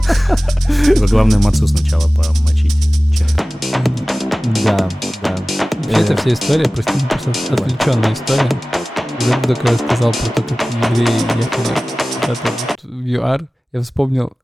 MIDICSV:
0, 0, Header, 1, 3, 480
1, 0, Start_track
1, 0, Tempo, 465116
1, 1580, Time_signature, 4, 2, 24, 8
1, 13161, End_track
2, 0, Start_track
2, 0, Title_t, "Analog synth bass"
2, 0, Program_c, 0, 38
2, 0, Note_on_c, 0, 29, 90
2, 1556, Note_off_c, 0, 29, 0
2, 1581, Note_on_c, 0, 38, 85
2, 3477, Note_off_c, 0, 38, 0
2, 3500, Note_on_c, 0, 36, 97
2, 3683, Note_off_c, 0, 36, 0
2, 3740, Note_on_c, 0, 36, 95
2, 3923, Note_off_c, 0, 36, 0
2, 3980, Note_on_c, 0, 36, 86
2, 4163, Note_off_c, 0, 36, 0
2, 4220, Note_on_c, 0, 36, 90
2, 4311, Note_off_c, 0, 36, 0
2, 4339, Note_on_c, 0, 36, 99
2, 4431, Note_off_c, 0, 36, 0
2, 4460, Note_on_c, 0, 36, 91
2, 4643, Note_off_c, 0, 36, 0
2, 4700, Note_on_c, 0, 36, 92
2, 4883, Note_off_c, 0, 36, 0
2, 4941, Note_on_c, 0, 31, 75
2, 5032, Note_off_c, 0, 31, 0
2, 5180, Note_on_c, 0, 31, 84
2, 5272, Note_off_c, 0, 31, 0
2, 5421, Note_on_c, 0, 31, 94
2, 5604, Note_off_c, 0, 31, 0
2, 5661, Note_on_c, 0, 31, 95
2, 5843, Note_off_c, 0, 31, 0
2, 5900, Note_on_c, 0, 31, 87
2, 6083, Note_off_c, 0, 31, 0
2, 6140, Note_on_c, 0, 31, 94
2, 6231, Note_off_c, 0, 31, 0
2, 6261, Note_on_c, 0, 31, 94
2, 6352, Note_off_c, 0, 31, 0
2, 6381, Note_on_c, 0, 31, 88
2, 6563, Note_off_c, 0, 31, 0
2, 6620, Note_on_c, 0, 31, 93
2, 6803, Note_off_c, 0, 31, 0
2, 6860, Note_on_c, 0, 43, 77
2, 6952, Note_off_c, 0, 43, 0
2, 7099, Note_on_c, 0, 43, 90
2, 7191, Note_off_c, 0, 43, 0
2, 7340, Note_on_c, 0, 29, 96
2, 7523, Note_off_c, 0, 29, 0
2, 7578, Note_on_c, 0, 29, 93
2, 7762, Note_off_c, 0, 29, 0
2, 7820, Note_on_c, 0, 29, 86
2, 8003, Note_off_c, 0, 29, 0
2, 8059, Note_on_c, 0, 29, 89
2, 8151, Note_off_c, 0, 29, 0
2, 8178, Note_on_c, 0, 29, 98
2, 8271, Note_off_c, 0, 29, 0
2, 8299, Note_on_c, 0, 29, 88
2, 8483, Note_off_c, 0, 29, 0
2, 8538, Note_on_c, 0, 29, 95
2, 8722, Note_off_c, 0, 29, 0
2, 8779, Note_on_c, 0, 41, 78
2, 8871, Note_off_c, 0, 41, 0
2, 9019, Note_on_c, 0, 41, 86
2, 9111, Note_off_c, 0, 41, 0
2, 9260, Note_on_c, 0, 38, 94
2, 9443, Note_off_c, 0, 38, 0
2, 9498, Note_on_c, 0, 38, 97
2, 9682, Note_off_c, 0, 38, 0
2, 9739, Note_on_c, 0, 38, 89
2, 9923, Note_off_c, 0, 38, 0
2, 9979, Note_on_c, 0, 38, 92
2, 10071, Note_off_c, 0, 38, 0
2, 10098, Note_on_c, 0, 38, 101
2, 10191, Note_off_c, 0, 38, 0
2, 10220, Note_on_c, 0, 38, 87
2, 10403, Note_off_c, 0, 38, 0
2, 10459, Note_on_c, 0, 26, 89
2, 10643, Note_off_c, 0, 26, 0
2, 10700, Note_on_c, 0, 38, 90
2, 10883, Note_off_c, 0, 38, 0
2, 10940, Note_on_c, 0, 38, 92
2, 11031, Note_off_c, 0, 38, 0
2, 11180, Note_on_c, 0, 36, 99
2, 11363, Note_off_c, 0, 36, 0
2, 11420, Note_on_c, 0, 36, 98
2, 11603, Note_off_c, 0, 36, 0
2, 11660, Note_on_c, 0, 36, 88
2, 11843, Note_off_c, 0, 36, 0
2, 11901, Note_on_c, 0, 36, 98
2, 11992, Note_off_c, 0, 36, 0
2, 12021, Note_on_c, 0, 36, 101
2, 12112, Note_off_c, 0, 36, 0
2, 12140, Note_on_c, 0, 36, 90
2, 12323, Note_off_c, 0, 36, 0
2, 12380, Note_on_c, 0, 36, 96
2, 12563, Note_off_c, 0, 36, 0
2, 12621, Note_on_c, 0, 31, 79
2, 12712, Note_off_c, 0, 31, 0
2, 12859, Note_on_c, 0, 31, 86
2, 12951, Note_off_c, 0, 31, 0
2, 13101, Note_on_c, 0, 31, 98
2, 13161, Note_off_c, 0, 31, 0
2, 13161, End_track
3, 0, Start_track
3, 0, Title_t, "Drums"
3, 28, Note_on_c, 9, 82, 38
3, 131, Note_off_c, 9, 82, 0
3, 148, Note_on_c, 9, 82, 28
3, 251, Note_off_c, 9, 82, 0
3, 388, Note_on_c, 9, 82, 68
3, 491, Note_off_c, 9, 82, 0
3, 509, Note_on_c, 9, 82, 40
3, 612, Note_off_c, 9, 82, 0
3, 629, Note_on_c, 9, 82, 29
3, 733, Note_off_c, 9, 82, 0
3, 869, Note_on_c, 9, 82, 71
3, 972, Note_off_c, 9, 82, 0
3, 989, Note_on_c, 9, 82, 42
3, 1092, Note_off_c, 9, 82, 0
3, 1109, Note_on_c, 9, 82, 28
3, 1212, Note_off_c, 9, 82, 0
3, 1348, Note_on_c, 9, 82, 72
3, 1452, Note_off_c, 9, 82, 0
3, 1468, Note_on_c, 9, 82, 41
3, 1571, Note_off_c, 9, 82, 0
3, 1587, Note_on_c, 9, 82, 30
3, 1690, Note_off_c, 9, 82, 0
3, 1826, Note_on_c, 9, 82, 73
3, 1930, Note_off_c, 9, 82, 0
3, 1947, Note_on_c, 9, 82, 38
3, 2050, Note_off_c, 9, 82, 0
3, 2068, Note_on_c, 9, 82, 30
3, 2171, Note_off_c, 9, 82, 0
3, 2307, Note_on_c, 9, 82, 69
3, 2410, Note_off_c, 9, 82, 0
3, 2428, Note_on_c, 9, 82, 39
3, 2531, Note_off_c, 9, 82, 0
3, 2547, Note_on_c, 9, 82, 30
3, 2651, Note_off_c, 9, 82, 0
3, 2787, Note_on_c, 9, 82, 70
3, 2890, Note_off_c, 9, 82, 0
3, 2907, Note_on_c, 9, 82, 42
3, 3010, Note_off_c, 9, 82, 0
3, 3027, Note_on_c, 9, 82, 28
3, 3131, Note_off_c, 9, 82, 0
3, 3266, Note_on_c, 9, 82, 69
3, 3369, Note_off_c, 9, 82, 0
3, 3387, Note_on_c, 9, 82, 44
3, 3490, Note_off_c, 9, 82, 0
3, 3499, Note_on_c, 9, 39, 46
3, 3499, Note_on_c, 9, 42, 67
3, 3500, Note_on_c, 9, 36, 118
3, 3602, Note_off_c, 9, 39, 0
3, 3602, Note_off_c, 9, 42, 0
3, 3603, Note_off_c, 9, 36, 0
3, 3619, Note_on_c, 9, 42, 39
3, 3722, Note_off_c, 9, 42, 0
3, 3738, Note_on_c, 9, 46, 103
3, 3841, Note_off_c, 9, 46, 0
3, 3859, Note_on_c, 9, 39, 41
3, 3859, Note_on_c, 9, 42, 39
3, 3962, Note_off_c, 9, 39, 0
3, 3962, Note_off_c, 9, 42, 0
3, 3979, Note_on_c, 9, 42, 60
3, 3980, Note_on_c, 9, 36, 113
3, 4082, Note_off_c, 9, 42, 0
3, 4083, Note_off_c, 9, 36, 0
3, 4099, Note_on_c, 9, 42, 39
3, 4202, Note_off_c, 9, 42, 0
3, 4219, Note_on_c, 9, 39, 47
3, 4219, Note_on_c, 9, 46, 84
3, 4322, Note_off_c, 9, 39, 0
3, 4322, Note_off_c, 9, 46, 0
3, 4339, Note_on_c, 9, 42, 38
3, 4442, Note_off_c, 9, 42, 0
3, 4460, Note_on_c, 9, 36, 112
3, 4460, Note_on_c, 9, 39, 46
3, 4460, Note_on_c, 9, 42, 65
3, 4563, Note_off_c, 9, 36, 0
3, 4563, Note_off_c, 9, 39, 0
3, 4563, Note_off_c, 9, 42, 0
3, 4579, Note_on_c, 9, 42, 39
3, 4682, Note_off_c, 9, 42, 0
3, 4699, Note_on_c, 9, 46, 97
3, 4802, Note_off_c, 9, 46, 0
3, 4820, Note_on_c, 9, 39, 45
3, 4820, Note_on_c, 9, 42, 39
3, 4923, Note_off_c, 9, 39, 0
3, 4923, Note_off_c, 9, 42, 0
3, 4939, Note_on_c, 9, 42, 62
3, 4940, Note_on_c, 9, 36, 114
3, 5042, Note_off_c, 9, 42, 0
3, 5044, Note_off_c, 9, 36, 0
3, 5060, Note_on_c, 9, 42, 40
3, 5163, Note_off_c, 9, 42, 0
3, 5180, Note_on_c, 9, 46, 91
3, 5283, Note_off_c, 9, 46, 0
3, 5300, Note_on_c, 9, 42, 42
3, 5403, Note_off_c, 9, 42, 0
3, 5420, Note_on_c, 9, 36, 117
3, 5420, Note_on_c, 9, 39, 49
3, 5420, Note_on_c, 9, 42, 66
3, 5524, Note_off_c, 9, 36, 0
3, 5524, Note_off_c, 9, 39, 0
3, 5524, Note_off_c, 9, 42, 0
3, 5541, Note_on_c, 9, 42, 38
3, 5645, Note_off_c, 9, 42, 0
3, 5662, Note_on_c, 9, 46, 106
3, 5765, Note_off_c, 9, 46, 0
3, 5781, Note_on_c, 9, 39, 45
3, 5781, Note_on_c, 9, 42, 36
3, 5885, Note_off_c, 9, 39, 0
3, 5885, Note_off_c, 9, 42, 0
3, 5900, Note_on_c, 9, 36, 120
3, 5900, Note_on_c, 9, 42, 61
3, 6004, Note_off_c, 9, 36, 0
3, 6004, Note_off_c, 9, 42, 0
3, 6020, Note_on_c, 9, 42, 35
3, 6123, Note_off_c, 9, 42, 0
3, 6139, Note_on_c, 9, 39, 54
3, 6139, Note_on_c, 9, 46, 94
3, 6243, Note_off_c, 9, 39, 0
3, 6243, Note_off_c, 9, 46, 0
3, 6260, Note_on_c, 9, 42, 38
3, 6363, Note_off_c, 9, 42, 0
3, 6379, Note_on_c, 9, 39, 54
3, 6379, Note_on_c, 9, 42, 62
3, 6380, Note_on_c, 9, 36, 116
3, 6482, Note_off_c, 9, 39, 0
3, 6482, Note_off_c, 9, 42, 0
3, 6484, Note_off_c, 9, 36, 0
3, 6500, Note_on_c, 9, 42, 38
3, 6603, Note_off_c, 9, 42, 0
3, 6618, Note_on_c, 9, 46, 103
3, 6722, Note_off_c, 9, 46, 0
3, 6740, Note_on_c, 9, 42, 39
3, 6843, Note_off_c, 9, 42, 0
3, 6859, Note_on_c, 9, 42, 63
3, 6860, Note_on_c, 9, 36, 114
3, 6962, Note_off_c, 9, 42, 0
3, 6963, Note_off_c, 9, 36, 0
3, 6979, Note_on_c, 9, 42, 37
3, 7082, Note_off_c, 9, 42, 0
3, 7098, Note_on_c, 9, 39, 58
3, 7098, Note_on_c, 9, 46, 96
3, 7201, Note_off_c, 9, 39, 0
3, 7201, Note_off_c, 9, 46, 0
3, 7218, Note_on_c, 9, 42, 39
3, 7321, Note_off_c, 9, 42, 0
3, 7337, Note_on_c, 9, 39, 59
3, 7337, Note_on_c, 9, 42, 65
3, 7340, Note_on_c, 9, 36, 117
3, 7441, Note_off_c, 9, 39, 0
3, 7441, Note_off_c, 9, 42, 0
3, 7443, Note_off_c, 9, 36, 0
3, 7459, Note_on_c, 9, 42, 37
3, 7562, Note_off_c, 9, 42, 0
3, 7577, Note_on_c, 9, 46, 108
3, 7681, Note_off_c, 9, 46, 0
3, 7699, Note_on_c, 9, 42, 36
3, 7802, Note_off_c, 9, 42, 0
3, 7818, Note_on_c, 9, 42, 61
3, 7819, Note_on_c, 9, 36, 119
3, 7922, Note_off_c, 9, 42, 0
3, 7923, Note_off_c, 9, 36, 0
3, 7939, Note_on_c, 9, 42, 34
3, 8042, Note_off_c, 9, 42, 0
3, 8059, Note_on_c, 9, 39, 61
3, 8059, Note_on_c, 9, 46, 94
3, 8162, Note_off_c, 9, 39, 0
3, 8162, Note_off_c, 9, 46, 0
3, 8179, Note_on_c, 9, 42, 36
3, 8282, Note_off_c, 9, 42, 0
3, 8299, Note_on_c, 9, 36, 119
3, 8299, Note_on_c, 9, 39, 60
3, 8299, Note_on_c, 9, 42, 58
3, 8402, Note_off_c, 9, 36, 0
3, 8402, Note_off_c, 9, 39, 0
3, 8402, Note_off_c, 9, 42, 0
3, 8420, Note_on_c, 9, 42, 38
3, 8523, Note_off_c, 9, 42, 0
3, 8539, Note_on_c, 9, 46, 106
3, 8642, Note_off_c, 9, 46, 0
3, 8660, Note_on_c, 9, 39, 56
3, 8660, Note_on_c, 9, 42, 38
3, 8763, Note_off_c, 9, 39, 0
3, 8763, Note_off_c, 9, 42, 0
3, 8779, Note_on_c, 9, 36, 113
3, 8779, Note_on_c, 9, 42, 64
3, 8882, Note_off_c, 9, 36, 0
3, 8882, Note_off_c, 9, 42, 0
3, 8899, Note_on_c, 9, 42, 38
3, 9002, Note_off_c, 9, 42, 0
3, 9019, Note_on_c, 9, 39, 62
3, 9019, Note_on_c, 9, 46, 92
3, 9122, Note_off_c, 9, 39, 0
3, 9122, Note_off_c, 9, 46, 0
3, 9139, Note_on_c, 9, 42, 38
3, 9242, Note_off_c, 9, 42, 0
3, 9259, Note_on_c, 9, 36, 114
3, 9259, Note_on_c, 9, 39, 66
3, 9259, Note_on_c, 9, 42, 60
3, 9362, Note_off_c, 9, 36, 0
3, 9362, Note_off_c, 9, 39, 0
3, 9362, Note_off_c, 9, 42, 0
3, 9379, Note_on_c, 9, 42, 36
3, 9482, Note_off_c, 9, 42, 0
3, 9499, Note_on_c, 9, 46, 105
3, 9603, Note_off_c, 9, 46, 0
3, 9619, Note_on_c, 9, 39, 53
3, 9619, Note_on_c, 9, 42, 37
3, 9722, Note_off_c, 9, 39, 0
3, 9722, Note_off_c, 9, 42, 0
3, 9739, Note_on_c, 9, 36, 122
3, 9739, Note_on_c, 9, 42, 60
3, 9842, Note_off_c, 9, 36, 0
3, 9842, Note_off_c, 9, 42, 0
3, 9860, Note_on_c, 9, 42, 36
3, 9963, Note_off_c, 9, 42, 0
3, 9978, Note_on_c, 9, 39, 68
3, 9978, Note_on_c, 9, 46, 96
3, 10082, Note_off_c, 9, 39, 0
3, 10082, Note_off_c, 9, 46, 0
3, 10099, Note_on_c, 9, 42, 35
3, 10202, Note_off_c, 9, 42, 0
3, 10219, Note_on_c, 9, 36, 122
3, 10219, Note_on_c, 9, 39, 68
3, 10219, Note_on_c, 9, 42, 60
3, 10322, Note_off_c, 9, 39, 0
3, 10322, Note_off_c, 9, 42, 0
3, 10323, Note_off_c, 9, 36, 0
3, 10339, Note_on_c, 9, 42, 37
3, 10442, Note_off_c, 9, 42, 0
3, 10459, Note_on_c, 9, 46, 104
3, 10562, Note_off_c, 9, 46, 0
3, 10580, Note_on_c, 9, 42, 38
3, 10683, Note_off_c, 9, 42, 0
3, 10700, Note_on_c, 9, 36, 115
3, 10700, Note_on_c, 9, 42, 59
3, 10803, Note_off_c, 9, 36, 0
3, 10803, Note_off_c, 9, 42, 0
3, 10820, Note_on_c, 9, 42, 36
3, 10923, Note_off_c, 9, 42, 0
3, 10940, Note_on_c, 9, 39, 72
3, 10940, Note_on_c, 9, 46, 91
3, 11044, Note_off_c, 9, 39, 0
3, 11044, Note_off_c, 9, 46, 0
3, 11060, Note_on_c, 9, 42, 39
3, 11163, Note_off_c, 9, 42, 0
3, 11180, Note_on_c, 9, 36, 117
3, 11181, Note_on_c, 9, 39, 73
3, 11181, Note_on_c, 9, 42, 59
3, 11189, Note_on_c, 9, 82, 53
3, 11283, Note_off_c, 9, 36, 0
3, 11284, Note_off_c, 9, 39, 0
3, 11284, Note_off_c, 9, 42, 0
3, 11292, Note_off_c, 9, 82, 0
3, 11300, Note_on_c, 9, 42, 38
3, 11308, Note_on_c, 9, 82, 32
3, 11404, Note_off_c, 9, 42, 0
3, 11411, Note_off_c, 9, 82, 0
3, 11420, Note_on_c, 9, 39, 73
3, 11420, Note_on_c, 9, 46, 107
3, 11523, Note_off_c, 9, 39, 0
3, 11523, Note_off_c, 9, 46, 0
3, 11540, Note_on_c, 9, 42, 35
3, 11548, Note_on_c, 9, 82, 64
3, 11643, Note_off_c, 9, 42, 0
3, 11651, Note_off_c, 9, 82, 0
3, 11660, Note_on_c, 9, 36, 117
3, 11661, Note_on_c, 9, 39, 72
3, 11661, Note_on_c, 9, 42, 61
3, 11669, Note_on_c, 9, 82, 52
3, 11763, Note_off_c, 9, 36, 0
3, 11764, Note_off_c, 9, 39, 0
3, 11764, Note_off_c, 9, 42, 0
3, 11772, Note_off_c, 9, 82, 0
3, 11781, Note_on_c, 9, 42, 36
3, 11789, Note_on_c, 9, 82, 31
3, 11884, Note_off_c, 9, 42, 0
3, 11892, Note_off_c, 9, 82, 0
3, 11900, Note_on_c, 9, 39, 75
3, 11900, Note_on_c, 9, 46, 93
3, 12003, Note_off_c, 9, 39, 0
3, 12003, Note_off_c, 9, 46, 0
3, 12020, Note_on_c, 9, 42, 36
3, 12028, Note_on_c, 9, 82, 66
3, 12123, Note_off_c, 9, 42, 0
3, 12131, Note_off_c, 9, 82, 0
3, 12140, Note_on_c, 9, 36, 122
3, 12141, Note_on_c, 9, 39, 75
3, 12141, Note_on_c, 9, 42, 63
3, 12149, Note_on_c, 9, 82, 55
3, 12243, Note_off_c, 9, 36, 0
3, 12244, Note_off_c, 9, 39, 0
3, 12244, Note_off_c, 9, 42, 0
3, 12252, Note_off_c, 9, 82, 0
3, 12261, Note_on_c, 9, 42, 37
3, 12269, Note_on_c, 9, 82, 34
3, 12365, Note_off_c, 9, 42, 0
3, 12372, Note_off_c, 9, 82, 0
3, 12381, Note_on_c, 9, 39, 79
3, 12381, Note_on_c, 9, 46, 105
3, 12484, Note_off_c, 9, 39, 0
3, 12484, Note_off_c, 9, 46, 0
3, 12501, Note_on_c, 9, 42, 38
3, 12508, Note_on_c, 9, 82, 71
3, 12604, Note_off_c, 9, 42, 0
3, 12612, Note_off_c, 9, 82, 0
3, 12621, Note_on_c, 9, 36, 115
3, 12621, Note_on_c, 9, 39, 79
3, 12621, Note_on_c, 9, 42, 64
3, 12629, Note_on_c, 9, 82, 53
3, 12724, Note_off_c, 9, 36, 0
3, 12724, Note_off_c, 9, 39, 0
3, 12724, Note_off_c, 9, 42, 0
3, 12732, Note_off_c, 9, 82, 0
3, 12742, Note_on_c, 9, 42, 36
3, 12750, Note_on_c, 9, 82, 33
3, 12845, Note_off_c, 9, 42, 0
3, 12853, Note_off_c, 9, 82, 0
3, 12862, Note_on_c, 9, 39, 79
3, 12862, Note_on_c, 9, 46, 89
3, 12965, Note_off_c, 9, 39, 0
3, 12965, Note_off_c, 9, 46, 0
3, 12983, Note_on_c, 9, 42, 40
3, 12991, Note_on_c, 9, 82, 68
3, 13086, Note_off_c, 9, 42, 0
3, 13094, Note_off_c, 9, 82, 0
3, 13101, Note_on_c, 9, 36, 110
3, 13102, Note_on_c, 9, 39, 84
3, 13102, Note_on_c, 9, 42, 62
3, 13110, Note_on_c, 9, 82, 58
3, 13161, Note_off_c, 9, 36, 0
3, 13161, Note_off_c, 9, 39, 0
3, 13161, Note_off_c, 9, 42, 0
3, 13161, Note_off_c, 9, 82, 0
3, 13161, End_track
0, 0, End_of_file